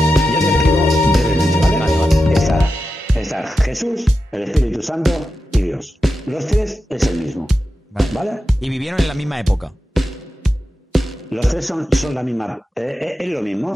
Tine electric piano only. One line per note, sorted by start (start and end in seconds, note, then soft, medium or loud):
0.00 0.60 D#3 medium
0.00 0.61 D#4 medium
0.00 0.62 G4 medium
0.00 0.62 C#5 loud
0.64 1.84 D#3 medium
0.64 1.85 D#4 medium
0.64 1.85 G4 medium
0.64 1.86 C#5 medium
1.86 2.60 D#3 medium
1.86 2.60 D#4 medium
1.86 2.61 G4 medium
1.86 2.10 C#5 medium
2.11 2.34 C#5 medium
2.35 2.58 F5 medium